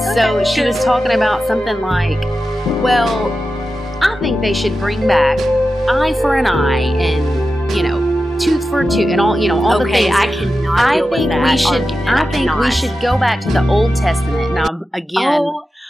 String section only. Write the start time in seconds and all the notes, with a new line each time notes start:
Already playing: A3 D#5 G5 C6
1.88 G#4 D5 F#5
4.23 F4 G4 A5
8.82 G#3 D5
11.16 G4 F5 G5 B5
13.50 A#3 D6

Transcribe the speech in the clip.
so Okay, she good. was talking about something like, well, I think they should bring back eye for an eye and, you know, tooth for tooth and all, you know, all the okay, things. I cannot I think with that we should. argument. I think we should go back to the Old Testament. Now, again, Oh,